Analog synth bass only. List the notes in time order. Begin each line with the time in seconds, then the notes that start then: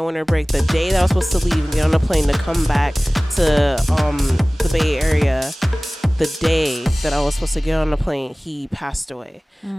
0.49 D#1
0.59 D#2
0.90 D#1
1.00 D#2
1.31 D#1
1.41 D#1
1.72 D#1
1.82 D#2
2.13 G1
2.24 G1
2.54 D#1
2.65 D#1
2.96 D#1
3.06 D#1
3.37 D#1
3.47 D#1
3.78 E1
3.88 E2
4.19 E1
4.29 E2
4.60 E1
4.70 E1
5.01 E1
5.11 E2
6.86 D#1